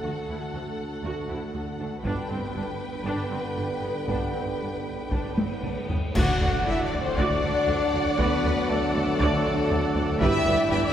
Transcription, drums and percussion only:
2.04 taiko medium
4.08 taiko medium
5.11 taiko medium
5.38 taiko high medium
5.63 taiko mid medium
5.89 taiko low medium
6.16 concert bass drum medium
6.16 taiko loud
6.16 crash medium
6.41 taiko low medium
7.18 taiko medium
7.69 taiko low medium
7.93 taiko low medium
8.19 taiko medium
8.44 taiko low medium
9.19 taiko loud
9.70 taiko low medium
9.95 taiko low medium
10.20 taiko loud
10.45 taiko low medium

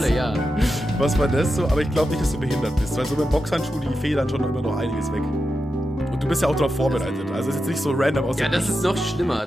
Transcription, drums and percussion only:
0.08 kick medium
0.08 high tom medium
0.35 high tom medium
0.61 kick loud
0.61 mid tom medium
0.76 mid tom medium
0.89 mid tom loud
1.03 mid tom medium
1.15 kick medium
1.15 mid tom medium
1.29 floor tom medium
1.42 floor tom medium
1.56 floor tom medium
1.69 kick loud
1.69 closed hi-hat medium
1.96 cross-stick medium
1.96 closed hi-hat medium
2.10 closed hi-hat medium
2.23 kick medium
2.23 closed hi-hat medium
2.51 cross-stick medium
2.51 closed hi-hat medium
2.65 closed hi-hat medium
2.77 kick loud
2.77 closed hi-hat medium
3.05 cross-stick medium
3.05 closed hi-hat medium
3.19 closed hi-hat medium
3.31 kick medium
3.31 closed hi-hat medium
3.58 closed hi-hat medium
3.73 closed hi-hat soft

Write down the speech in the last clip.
Falle, ja. Was war das so? Aber ich glaube nicht, dass du behindert bist. Weil so mit dem Boxhandschuh, die federn schon immer noch einiges weg. Und du bist ja auch darauf vorbereitet. Also ist jetzt nicht so random aus Ja, dem das Nichts. ist noch schlimmer.